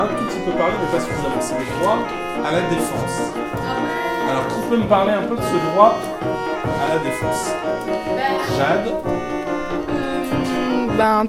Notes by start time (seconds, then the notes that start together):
Already playing: B1
0.03 B4 D#5
0.09 B3 D#4 D5, davul high
0.14 A#4
0.20 davul high
0.28 F#2 B4, davul high
0.32 F#4
0.39 davul high
0.51 B3 D#4 B4, davul high
0.56 G#4
0.61 davul high
0.69 B1 A#4, davul high, davul low
0.76 F#4
0.81 davul high
0.92 B3 D#4, davul high
0.96 G#4 A#4 D5
1.05 G#4 B4
1.10 F#2 A#4, davul low
1.17 F#4, davul high
1.31 B3 D#4 G#4, davul high
1.38 F4, davul high
1.49 D#4 G#4 B4, davul high
1.53 B3
1.58 davul high
1.68 A#1 A#4, davul low
1.73 F4
1.81 davul high
1.91 A#3 D4, davul high
2.02 F4 G#4, davul high
2.10 F2, davul high
2.23 davul high
2.34 A#3 D4 F#4, davul high
2.38 A#4
2.44 davul high
2.53 A#1 F4 A#4, davul high, davul low
2.65 davul high
2.77 A#3 D4 G#4, davul high
2.81 F4
2.94 F2 A#4, davul low
3.00 F4
3.08 davul high
3.17 A#3 D4, davul high
3.27 D#4 F#4, davul high
3.34 A#3 D4 G#4, davul high
3.38 F4
3.45 davul high
3.52 A#1 F4 A#4, davul low
3.66 davul high
3.77 A#3 D4, davul high
3.88 davul high
3.96 F2, davul high
4.08 davul high
4.20 A#3 D4, davul high
4.30 davul high
4.38 A#1, davul high, davul low
4.50 davul high
4.62 A#3 D4, davul high
4.73 davul high
4.80 F2, davul low
4.93 davul high
5.02 A#3 D4, davul high
5.12 davul high
5.20 A#3 D4, davul high
5.36 D#2 F#3 D#4 G#4, davul low
5.50 davul high
5.61 F#3 D#4, davul high
5.80 A#1 F#3 D#4 F#4, davul high
5.92 davul high
6.03 F#3 D#4, davul high
6.12 F4 G#4
6.20 D#2 D#4 F#4 A#4, davul high, davul low
6.24 F#3
6.34 davul high
6.46 F#3 D#4, davul high
6.53 F4 G#4
6.63 A#1 F#3 D#4 F#4 A#4, davul low
6.76 davul high
6.85 F#3 D#4, davul high
7.03 F#3 D#4 G#4 B4
7.13 davul high
7.20 D#2 F#3 D#4 F#4 A#4, davul low
7.34 davul high
7.44 F#3 D#4 F4 G#4, davul high
7.62 A#1 F#3 D#4 F#4 A#4, davul high
7.76 davul high
7.85 F#3 D#4 F#4, davul high
8.04 D#2 F#3 D#4, davul high, davul low
8.18 davul high
8.29 F#3 D#4, davul high
8.38 F4 G#4
8.46 A#1 F#3 D#4 F#4, davul low
8.60 davul high
8.68 F#3 D#4, davul high
8.86 F#3 D#4
8.97 davul high
9.02 A#1 F3 D4 F#4, davul low
9.07 D4
9.18 davul high
9.28 F3 D4, davul high
9.44 F2 F3 D4 F4, davul high
9.60 davul high
9.70 F3 D4, davul high
9.78 D#4 F#4
9.87 A#1 F3 D4 F4 G#4, davul high, davul low
10.01 davul high
10.11 F3 D4
10.19 D#4 F4 G#4
10.29 F2 F3 D4 F4 G#4, davul low
10.38 D#4 F#4
10.44 F4 G#4
10.52 F3 D4, davul high
10.68 F3 D4 F#4 A#4, davul high
10.81 davul high
10.86 A#1 F3 D4 F4 G#4, davul low
11.01 davul high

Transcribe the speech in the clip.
un tout petit peu parlé, mais pas suffisamment. C'est le droit à la défense. Alors, qui peut me parler un peu de ce droit à la défense? Jade? Euh, ben,